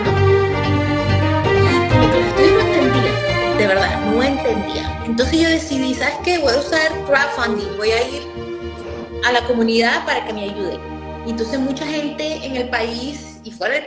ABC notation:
X:1
M:4/4
L:1/16
Q:1/4=124
K:Eb
V:1 name="Violin section"
B G D G B G D G B G D z B G D z | c A E A c A E A d B A z d B A z | g e B e g e B e g e B z g e B z | e2 e2 e2 e2 e2 e2 e2 e2 |
d2 d2 d2 d2 d2 d2 d2 d2 | e16- | e16 |]
V:2 name="Violin section"
B4 d8 B4 | c4 e4 d8 | g12- g2 z2 | B2 B2 B2 B2 B2 B2 B2 B2 |
B2 B2 B2 B2 B2 B2 B2 B2 | [GB]16- | [GB]16 |]
V:3 name="Viola section"
G4 D6 E2 G2 F2 | E2 F2 G2 F2 G2 A2 F2 D2 | D4 E8- E2 z2 | E2 F2 G2 F2 G4 B2 A2 |
G4 F8- F2 z2 | E16- | E16 |]
V:4 name="Cello section" clef=bass
G4 D6 E2 G2 F2 | E2 F2 G2 F2 G2 A2 F2 D2 | D4 E8- E2 z2 | E,,2 E,,2 E,,2 E,,2 E,,2 E,,2 E,,2 E,,2 |
E,,2 E,,2 E,,2 E,,2 E,,2 E,,2 E,,2 E,,2 | E,,16- | E,,16 |]
V:5 name="Double bass section" clef=bass
G,,, G,,, G,,, G,,, G,,, G,,, G,,, G,,, G,,, G,,, G,,, z G,,, G,,, G,,, z | A,,, A,,, A,,, A,,, A,,, A,,, A,,, A,,, B,,, B,,, B,,, z B,,, B,,, B,,, z | E,, E,, E,, E,, E,, E,, E,, E,, E,, E,, E,, z E,, E,, E,, z | E,,2 E,,2 E,,2 E,,2 E,,2 E,,2 E,,2 E,,2 |
E,,2 E,,2 E,,2 E,,2 E,,2 E,,2 E,,2 E,,2 | E,,16- | E,,16 |]